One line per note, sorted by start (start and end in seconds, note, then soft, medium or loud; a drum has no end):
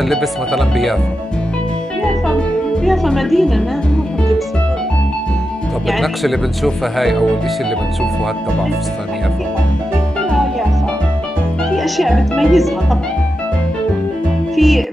0.00 0.10 E3 medium
0.00 0.10 A3 loud
0.09 0.22 A3 soft
0.09 0.23 C#4 medium
0.09 0.23 E4 medium
0.09 0.18 C#5 medium
0.09 0.18 E5 medium
0.09 0.23 F#5 loud
0.09 0.18 A5 medium
0.09 muted upright bass stroke medium
0.22 0.44 B1 medium
0.22 0.46 E3 medium
0.22 0.46 A3 medium
0.22 0.46 C#4 medium
0.22 0.44 E4 medium
0.22 0.37 C#5 medium
0.22 0.35 C#5 medium
0.22 0.37 E5 medium
0.22 0.37 A5 medium
0.36 0.46 F#5 medium
0.45 0.59 A3 soft
0.45 0.60 C#4 medium
0.45 0.59 E4 medium
0.45 0.54 C#5 medium
0.45 0.54 E5 medium
0.45 0.59 F#5 medium
0.45 0.54 A5 medium
0.45 muted upright bass stroke soft
0.59 0.81 C#2 medium
0.59 0.82 A2 medium
0.59 0.82 E3 medium
0.59 0.83 A3 medium
0.59 0.82 C#4 medium
0.59 0.81 E4 medium
0.59 0.73 C#5 loud
0.59 0.71 C#5 medium
0.59 0.73 E5 loud
0.59 0.73 A5 loud
0.72 0.83 F#5 medium
0.82 0.95 A3 soft
0.82 0.96 C#4 medium
0.82 0.95 E4 medium
0.82 0.90 C#5 medium
0.82 1.18 C#5 loud
0.82 0.90 E5 medium
0.82 0.90 A5 medium
0.82 muted upright bass stroke medium
0.94 1.17 B1 medium
0.94 1.18 E3 medium
0.94 1.18 A3 medium
0.94 1.18 C#4 medium
0.94 1.17 E4 medium
0.94 1.08 C#5 medium
0.94 1.09 E5 medium
0.94 1.09 A5 medium
1.17 1.31 A3 soft
1.17 1.32 C#4 medium
1.17 1.31 E4 medium
1.17 1.25 C#5 medium
1.17 1.26 E5 medium
1.17 1.26 A5 medium
1.17 muted upright bass stroke medium
1.31 1.72 A1 medium
1.31 1.54 A2 medium
1.31 1.54 E3 medium
1.31 1.54 A3 loud
1.31 1.55 C#4 medium
1.31 1.53 E4 loud
1.54 1.67 A3 soft
1.54 1.68 C#4 soft
1.54 1.67 E4 medium
1.54 1.88 B4 medium
1.67 1.90 A2 medium
1.67 1.90 E3 medium
1.67 1.90 A3 medium
1.67 1.90 C#4 medium
1.67 1.88 E4 loud
1.90 2.02 A3 soft
1.90 2.03 C#4 soft
1.90 2.03 E4 medium
1.90 2.03 F#4 medium
1.90 muted upright bass stroke medium
2.02 2.44 E1 medium
2.02 2.25 E3 medium
2.02 2.26 A3 medium
2.02 2.25 C#4 medium
2.02 2.24 E4 medium
2.02 2.25 B4 medium
2.25 2.39 A3 soft
2.25 2.39 C#4 medium
2.25 2.38 E4 medium
2.25 2.38 A4 loud
2.39 2.61 A2 medium
2.39 2.62 E3 medium
2.39 2.62 A3 medium
2.39 2.62 C#4 medium
2.39 2.60 E4 loud
2.39 2.74 A4 loud
2.61 2.75 A3 soft
2.61 2.75 C#4 medium
2.61 2.75 E4 medium
2.61 muted upright bass stroke medium
2.74 3.16 E1 medium
2.74 2.97 E2 medium
2.74 2.98 B2 medium
2.74 2.98 E3 medium
2.74 2.98 G#3 medium
2.74 2.97 D4 medium
2.74 2.96 E4 medium
2.97 3.09 E3 medium
2.97 3.10 G#3 medium
2.97 3.10 D4 medium
2.97 3.11 E4 medium
3.10 3.33 E2 loud
3.10 3.33 B2 loud
3.10 3.33 E3 medium
3.10 3.33 G#3 loud
3.10 3.33 D4 medium
3.10 3.32 E4 medium
3.34 3.45 E3 medium
3.34 3.46 G#3 medium
3.34 3.47 D4 medium
3.34 3.47 E4 medium
3.34 muted upright bass stroke medium
3.46 3.66 B1 medium
3.46 3.69 E3 medium
3.46 3.69 G#3 medium
3.46 3.69 D4 medium
3.46 3.68 E4 medium
3.69 3.81 E3 medium
3.69 3.82 G#3 medium
3.69 3.82 D4 medium
3.69 3.82 E4 medium
3.69 muted upright bass stroke medium
3.82 4.02 C#2 medium
3.82 4.05 E2 medium
3.82 4.05 B2 loud
3.82 4.05 E3 medium
3.82 4.05 G#3 loud
3.82 4.04 D4 loud
3.82 4.03 E4 medium
4.04 4.17 E3 medium
4.04 4.18 G#3 medium
4.04 4.18 D4 medium
4.04 4.18 E4 medium
4.04 muted upright bass stroke medium
4.17 4.33 D2 medium
4.17 4.41 D3 medium
4.17 4.41 A3 medium
4.17 4.41 D4 medium
4.17 4.39 F#4 loud
4.17 4.40 A4 loud
4.40 4.53 A3 medium
4.40 4.54 D4 medium
4.40 4.54 F#4 medium
4.40 4.54 C#5 medium
4.40 muted upright bass stroke medium
4.54 4.73 D2 medium
4.54 4.77 D3 medium
4.54 4.77 A3 medium
4.54 4.77 D4 medium
4.54 4.75 F#4 loud
4.54 4.77 E5 loud
4.76 4.89 A3 soft
4.76 4.90 D4 soft
4.76 4.90 F#4 medium
4.76 4.90 F#5 medium
4.76 muted upright bass stroke medium
4.89 5.09 C#2 medium
4.89 5.12 D3 medium
4.89 5.13 A3 medium
4.89 5.12 D4 medium
4.89 5.11 F#4 medium
4.89 5.11 A5 loud
5.12 5.25 A3 soft
5.12 5.26 D4 medium
5.12 5.26 F#4 medium
5.12 6.17 A5 loud
5.12 muted upright bass stroke medium
5.26 5.45 B1 medium
5.26 5.48 D3 medium
5.26 5.49 A3 medium
5.26 5.48 D4 medium
5.26 5.47 F#4 medium
5.48 5.61 A3 medium
5.48 5.62 D4 medium
5.48 5.61 F#4 medium
5.48 muted upright bass stroke medium
5.61 6.03 A1 medium
5.61 5.84 A2 medium
5.61 5.84 E3 medium
5.61 5.85 A3 loud
5.61 5.84 C#4 medium
5.61 5.83 E4 medium
5.84 5.96 A3 medium
5.84 5.97 C#4 medium
5.84 5.97 E4 medium
5.97 6.20 A2 medium
5.97 6.20 E3 loud
5.97 6.20 A3 loud
5.97 6.20 C#4 medium
5.97 6.18 E4 loud
6.20 6.33 A3 medium
6.20 6.34 C#4 medium
6.20 6.33 E4 medium
6.20 muted upright bass stroke medium
6.33 6.75 E1 medium
6.33 6.56 E3 medium
6.33 6.56 A3 medium
6.33 6.56 C#4 medium
6.33 6.55 E4 medium
6.56 6.69 A3 soft
6.56 6.69 C#4 medium
6.56 6.69 E4 medium
6.69 6.92 A2 loud
6.69 6.92 E3 medium
6.69 6.92 A3 medium
6.69 6.92 C#4 loud
6.69 6.90 E4 medium
6.92 7.04 A3 medium
6.92 7.05 C#4 medium
6.92 7.05 E4 medium
6.92 muted upright bass stroke medium
7.05 7.47 A1 loud
7.05 7.28 A2 medium
7.05 7.28 E3 medium
7.05 7.28 A3 medium
7.05 7.27 C#4 medium
7.05 7.26 E4 medium
7.05 7.27 A4 loud
7.05 7.19 C#5 loud
7.05 7.19 E5 loud
7.05 7.19 A5 loud
7.27 7.40 A3 soft
7.27 7.41 C#4 medium
7.27 7.41 E4 medium
7.27 7.36 C#5 loud
7.27 7.41 C#5 medium
7.27 7.36 E5 medium
7.27 7.36 A5 loud
7.40 7.64 A2 medium
7.40 7.64 E3 medium
7.40 7.64 A3 loud
7.40 7.63 C#4 medium
7.40 7.61 E4 medium
7.40 7.54 C#5 medium
7.40 7.55 E5 medium
7.40 7.63 E5 medium
7.40 7.55 A5 medium
7.63 7.76 A3 soft
7.63 7.77 C#4 soft
7.63 7.77 E4 medium
7.63 7.71 C#5 medium
7.63 7.72 E5 medium
7.63 7.76 F#5 medium
7.63 7.72 A5 medium
7.63 muted upright bass stroke medium
7.76 8.18 E1 medium
7.76 7.99 E3 medium
7.76 8.00 A3 medium
7.76 7.99 C#4 medium
7.76 7.98 E4 medium
7.76 7.90 C#5 medium
7.76 7.91 E5 medium
7.76 7.99 A5 medium
7.76 7.91 A5 medium
7.99 8.12 A3 soft
7.99 8.13 C#4 medium
7.99 8.13 E4 medium
7.99 8.07 C#5 medium
7.99 8.08 E5 medium
7.99 8.08 A5 medium
7.99 9.04 A5 medium
8.13 8.36 A2 medium
8.13 8.36 E3 medium
8.13 8.36 A3 medium
8.13 8.35 C#4 medium
8.13 8.34 E4 medium
8.13 8.27 C#5 loud
8.13 8.27 E5 loud
8.13 8.27 A5 loud
8.35 8.48 A3 soft
8.35 8.49 C#4 medium
8.35 8.49 E4 medium
8.35 8.44 C#5 medium
8.35 8.44 E5 medium
8.35 8.44 A5 medium
8.35 muted upright bass stroke medium
8.48 8.90 A1 medium
8.48 8.72 A2 medium
8.48 8.72 E3 medium
8.48 8.72 A3 loud
8.48 8.71 C#4 loud
8.48 8.70 E4 loud
8.48 8.62 C#5 loud
8.48 8.62 E5 loud
8.48 8.63 A5 loud
8.71 8.85 A3 medium
8.71 8.85 C#4 medium
8.71 8.85 E4 medium
8.71 8.80 C#5 loud
8.71 8.80 E5 loud
8.71 8.80 A5 loud
8.85 9.08 A2 loud
8.85 9.08 E3 medium
8.85 9.08 A3 medium
8.85 9.07 C#4 loud
8.85 9.06 E4 loud
8.85 8.98 C#5 loud
8.85 8.99 E5 medium
8.85 8.99 A5 loud
9.07 9.20 A3 medium
9.07 9.21 C#4 medium
9.07 9.21 E4 medium
9.07 9.16 C#5 loud
9.07 9.16 E5 medium
9.07 9.16 A5 loud
9.07 muted upright bass stroke medium
9.20 9.40 B1 medium
9.20 9.43 E3 medium
9.20 9.44 A3 medium
9.20 9.44 C#4 medium
9.20 9.42 E4 medium
9.20 9.35 C#5 medium
9.20 9.35 E5 medium
9.20 9.35 A5 medium
9.43 9.56 A3 medium
9.43 9.57 C#4 medium
9.43 9.57 E4 medium
9.43 9.52 C#5 loud
9.43 9.52 E5 medium
9.43 9.52 A5 loud
9.43 muted upright bass stroke medium
9.56 9.76 C#2 medium
9.56 9.79 A2 medium
9.56 9.80 E3 medium
9.56 9.80 A3 loud
9.56 9.79 C#4 medium
9.56 9.78 E4 loud
9.56 9.70 C#5 loud
9.56 9.70 E5 loud
9.56 9.71 A5 loud
9.79 9.92 A3 medium
9.79 9.93 C#4 medium
9.79 9.93 E4 medium
9.79 9.87 C#5 medium
9.79 9.87 E5 medium
9.79 9.88 F#5 loud
9.79 muted upright bass stroke medium
9.92 10.09 D2 medium
9.92 10.15 D3 medium
9.92 10.16 A3 loud
9.92 10.16 D4 loud
9.92 10.14 F#4 loud
9.92 10.06 D5 loud
9.92 10.06 F#5 loud
9.92 10.06 A5 loud
10.15 10.28 A3 soft
10.15 10.28 D4 medium
10.15 10.29 F#4 medium
10.15 10.23 D5 loud
10.15 10.23 F#5 loud
10.15 10.86 F#5 loud
10.15 10.24 A5 loud
10.15 muted upright bass stroke medium
10.28 10.48 B1 medium
10.28 10.51 D3 medium
10.28 10.52 A3 loud
10.28 10.51 D4 medium
10.28 10.49 F#4 medium
10.28 10.42 D5 medium
10.28 10.43 F#5 medium
10.28 10.43 G#5 medium
10.50 10.63 A3 soft
10.50 10.64 D4 medium
10.50 10.64 F#4 medium
10.50 10.60 D5 medium
10.50 10.60 F#5 medium
10.50 10.60 A5 medium
10.50 muted upright bass stroke medium
10.64 10.84 C#2 medium
10.64 10.87 D3 medium
10.64 10.87 A3 medium
10.64 10.87 D4 medium
10.64 10.85 F#4 medium
10.64 10.78 D5 medium
10.64 10.78 F#5 medium
10.64 10.78 A5 loud
10.87 10.99 A3 soft
10.87 11.00 D4 medium
10.87 11.00 F#4 medium
10.87 10.95 D5 medium
10.87 11.01 D5 loud
10.87 10.95 F#5 medium
10.87 10.96 A5 medium
10.87 muted upright bass stroke medium
11.00 11.20 D2 medium
11.00 11.23 D3 medium
11.00 11.23 A3 medium
11.00 11.23 D4 medium
11.00 11.21 F#4 medium
11.00 11.14 D5 medium
11.00 11.23 E5 loud
11.00 11.14 F#5 medium
11.00 11.15 A5 loud
11.22 11.36 A3 soft
11.22 11.36 D4 medium
11.22 11.36 F#4 medium
11.22 11.31 D5 medium
11.22 11.36 D5 loud
11.22 11.31 F#5 medium
11.22 11.32 A5 medium
11.22 muted upright bass stroke medium
11.35 11.59 E2 medium
11.35 11.77 E2 medium
11.35 11.59 B2 medium
11.35 11.59 E3 medium
11.35 11.59 G#3 medium
11.35 11.58 D4 medium
11.35 11.57 E4 medium
11.35 11.50 B4 loud
11.35 11.50 E5 medium
11.35 11.50 G#5 loud
11.58 11.71 E3 soft
11.58 11.71 G#3 soft
11.58 11.72 D4 medium
11.58 11.72 E4 medium
11.58 11.67 B4 loud
11.58 11.67 E5 medium
11.58 12.29 G5 loud
11.58 11.67 G#5 loud
11.71 11.95 E2 medium
11.71 11.95 B2 medium
11.71 11.95 E3 medium
11.71 11.95 G#3 medium
11.71 11.94 D4 medium
11.71 11.93 E4 medium
11.71 11.86 B4 medium
11.71 11.86 E5 medium
11.71 11.86 G#5 medium
11.94 12.06 E3 soft
11.94 12.08 G#3 soft
11.94 12.09 D4 medium
11.94 12.08 E4 medium
11.94 12.03 B4 medium
11.94 12.03 E5 medium
11.94 12.03 G#5 medium
11.94 muted upright bass stroke medium
12.07 12.28 C#2 medium
12.07 12.31 E3 medium
12.07 12.30 G#3 medium
12.07 12.30 D4 medium
12.07 12.29 E4 medium
12.07 12.22 B4 medium
12.07 12.22 E5 medium
12.07 12.22 G#5 loud
12.30 12.43 E3 soft
12.30 12.43 G#3 soft
12.30 12.44 D4 medium
12.30 12.44 E4 medium
12.30 12.39 B4 medium
12.30 12.39 E5 medium
12.30 12.44 E5 loud
12.30 12.39 G#5 medium
12.30 muted upright bass stroke medium
12.43 12.64 B1 medium
12.43 12.67 E2 medium
12.43 12.67 B2 medium
12.43 12.67 E3 medium
12.43 12.67 G#3 medium
12.43 12.66 D4 medium
12.43 12.65 E4 medium
12.43 12.58 B4 loud
12.43 12.66 C5 loud
12.43 12.58 E5 medium
12.43 12.58 G#5 loud
12.66 12.79 E3 soft
12.66 12.80 G#3 medium
12.66 12.80 D4 medium
12.66 12.80 E4 medium
12.66 12.75 B4 medium
12.66 12.80 C#5 loud
12.66 12.75 E5 medium
12.66 12.75 G#5 medium
12.66 muted upright bass stroke medium
12.80 13.02 C#2 medium
12.80 13.03 A2 medium
12.80 13.03 E3 medium
12.80 13.03 A3 medium
12.80 13.02 C#4 medium
12.80 13.01 E4 medium
12.80 12.94 C#5 loud
12.80 12.94 E5 medium
12.80 12.94 A5 loud
13.02 13.16 A3 soft
13.02 13.17 C#4 soft
13.02 13.16 E4 medium
13.02 13.11 C#5 medium
13.02 13.11 E5 medium
13.02 13.38 G5 loud
13.02 13.11 A5 medium
13.02 muted upright bass stroke medium
13.16 13.38 D2 medium
13.16 13.39 E3 medium
13.16 13.40 A3 medium
13.16 13.39 C#4 medium
13.16 13.37 E4 medium
13.16 13.30 C#5 medium
13.16 13.30 E5 medium
13.16 13.30 A5 medium
13.38 13.52 A3 soft
13.38 13.52 C#4 soft
13.38 13.52 E4 medium
13.38 13.47 C#5 medium
13.38 13.47 E5 medium
13.38 13.52 E5 medium
13.38 13.47 A5 medium
13.38 muted upright bass stroke medium
13.52 13.74 E2 medium
13.52 13.75 A2 medium
13.52 13.75 E3 medium
13.52 13.75 A3 medium
13.52 13.74 C#4 medium
13.52 13.73 E4 medium
13.52 13.74 C5 medium
13.52 13.66 C#5 loud
13.52 13.66 E5 medium
13.52 13.66 A5 loud
13.74 13.87 A3 soft
13.74 13.88 C#4 soft
13.74 13.88 E4 medium
13.74 13.88 A4 medium
13.74 13.83 C#5 medium
13.74 13.83 E5 medium
13.74 13.83 A5 medium
13.74 muted upright bass stroke medium
13.87 14.11 F#2 medium
13.87 14.11 E3 medium
13.87 14.11 A3 medium
13.87 14.11 C#4 medium
13.87 14.09 E4 medium
13.87 14.11 G4 medium
13.87 14.02 C#5 medium
13.87 14.02 E5 medium
13.87 14.02 A5 medium
14.11 14.23 A3 soft
14.11 14.23 C#4 medium
14.11 14.24 E4 medium
14.11 14.84 E4 medium
14.11 14.19 C#5 medium
14.11 14.19 E5 medium
14.11 14.20 A5 medium
14.11 muted upright bass stroke medium
14.23 14.47 E2 medium
14.23 14.47 A2 medium
14.23 14.47 E3 medium
14.23 14.47 A3 medium
14.23 14.46 C#4 medium
14.23 14.45 E4 medium
14.23 14.38 C#5 loud
14.23 14.38 E5 medium
14.23 14.38 A5 loud
14.46 14.59 A3 soft
14.46 14.60 C#4 medium
14.46 14.60 E4 medium
14.46 14.55 C#5 medium
14.46 14.55 E5 medium
14.46 14.55 A5 medium
14.46 muted upright bass stroke medium
14.59 14.83 C#2 medium
14.59 14.83 E3 medium
14.59 14.83 A3 medium
14.59 14.82 C#4 medium
14.59 14.81 E4 medium
14.59 14.74 C#5 medium
14.59 14.74 E5 medium
14.59 14.75 A5 loud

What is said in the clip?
اللبس مثلا بيافا. يافا يافا مدينة ما عمرهم لبسوا ثوب طب يعني النقش اللي بنشوفها هاي أو الإشي اللي بنشوفه هاد تبع فستان يافا ولا؟ في قرى يافا. في أشياء بتميزها طبعا. في